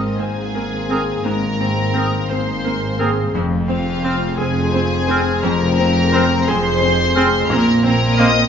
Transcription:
Already playing: G#2 D#3 A#3 C4 D#4 G#4 A#4 D#5
0.01 C5
0.18 G#1 G#2 A#3 C4 G#4 C5 G#5
0.38 A#5
0.55 A#3 C4 A#4 G#5
0.74 C5
0.89 A#3 C4 G#4 A#4 D#6
1.09 G#4
1.24 G#1 G#2 A#3 C4 A#4 A#5
1.45 D#3
1.60 A#3 C4
1.80 G#4
1.93 A#3 C4 A#4 D#6
2.14 C5
2.28 G#1 G#2 A#3 C4 C5 G#5 C6
2.48 A#5
2.65 A#3 C4 A#4 G#5
2.82 C5
2.99 A#3 C4 G#4 A#4 D#6
3.16 G#4
3.32 F1 F2 F3 C4
3.51 C3
3.67 C4 F4 F5
3.85 G#4
4.02 C4 C5 F6
4.20 G#4
4.37 F1 F2 C4 G#4 G#5
4.41 G#4
4.55 C6
4.72 C4 C5
4.91 C5
5.07 C4 G#4 C5 F6
5.27 C4
5.43 F1 F2 C4 A#4 A#5
5.62 C3
5.78 C4
5.96 G#4
6.12 C4 C5 F6
6.31 G#4
6.46 F1 F2 C4 G#4 C5 G#5 C6
6.80 C4 C5 G#5
7.00 C5
7.14 C4 G#4 C5 F6
7.50 A#1 A#2 F3 A#3 C4 A#4 A#5
7.67 F3
7.83 A#3 C4 A#4 A#5
8.01 F4
8.17 A#3 C4 A#4 C5 D#5 D#6 F6
8.36 C5

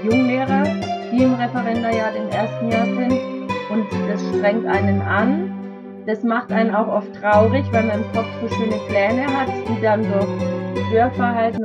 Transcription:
0.11 B2 D5
0.47 G3 F4
0.64 E5
0.82 F5
1.18 C3 C5
1.56 G3 E4
1.75 D5
1.92 C5
2.32 C3 D#5
2.71 G3 C4 D5
3.10 C5
3.49 D3 B4
3.91 F#3 C4 A4
4.32 F#4
4.73 G2 G4
5.18 G3 B3
6.49 G3 B3
7.32 G2 B4
7.73 G3 D5
7.93 C5
8.14 D3 D5
8.51 G3 B4
8.70 C5
8.89 D3 D5
9.10 C5
9.28 B3 B4
9.47 G4
9.65 A2 A4
10.03 F#3
10.21 C5
10.39 F#3 C4 C5
10.76 G2 B4
11.16 G3
11.53 G3 D4

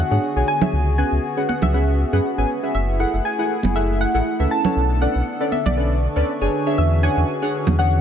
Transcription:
Already playing: D3 B3 D4 F#4 G#4 F#5 G#5 C#6
0.11 G#2 D4 G#4 C#5 F#5
0.36 B1 D4 G#4 C#5 G#5
0.48 G#5
0.61 D4 G#4 C#5 E5, low conga
0.73 C#2 B3 C#4
0.86 B4
0.98 C#4 G#4 B4 F#5 G#5
1.12 C#2
1.37 C#4 G#4 B4 F#5
1.49 F#5, high conga
1.62 C#2 E5, high conga, low conga
1.74 C#4 G#4 B4 F#5
2.13 F#2 C#4 G#4 B4 F#5
2.38 G#1 C#4 G#4 B4 G#5
2.63 C#4 G#4 B4 E5
2.75 F#1 A3 E4 G#4 E5
2.91 A3
3.00 E4 G#4 A4 F#5
3.14 F#1
3.25 G#5
3.39 E4 G#4 A4 F#5
3.63 F#1, high conga, low conga
3.75 E4 G#4 A4 E5 F#5
4.01 F#5
4.14 A1 E4 G#4 A4 F#5
4.39 C#2 C#4 A4 B4 E5
4.51 D3 B3 D4 A4 A5
4.65 C#4 A4 B4 C#5, low conga
4.76 B1
5.01 C#4 A4 B4 D5 F#5
5.15 B1
5.20 B4
5.40 C#4 A4 B4 D5 A5 C#6
5.52 E5, high conga
5.66 B1 D5, high conga, low conga
5.77 C#4 A4 B4 D5
6.16 D2 C#4 A4 B4 D5
6.41 F#1 D4 G#4 C#5 G#5
6.53 C#4 D4 F#4 G#4
6.66 D4 G#4 C#5 E5
6.78 E2 E5
7.03 D4 G#4 C#5 F#5 G#5
7.17 E2
7.26 G#5
7.42 D4 G#4 C#5 F#5
7.55 F#5
7.67 E2, high conga, low conga
7.79 D4 G#4 C#5 F#5

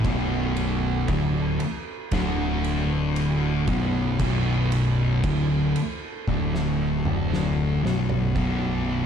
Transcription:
0.04 B0 B1 B2, kick, ride
0.56 ride
1.08 D1 D2 D3, kick, ride
1.60 ride
2.11 D1 D2 D3, kick, snare, ride
2.64 ride
3.16 ride
3.67 B0 B1 B2, kick, ride
4.19 B0 B1 B2, kick, ride
4.72 ride
5.24 D1 D2 D3, kick, ride
5.76 ride
6.28 D1 D2 D3, kick
6.55 snare
7.05 mid tom
7.34 snare
7.84 B0 B1 B2, snare
8.10 floor tom
8.36 B0 B1 B2, kick, crash

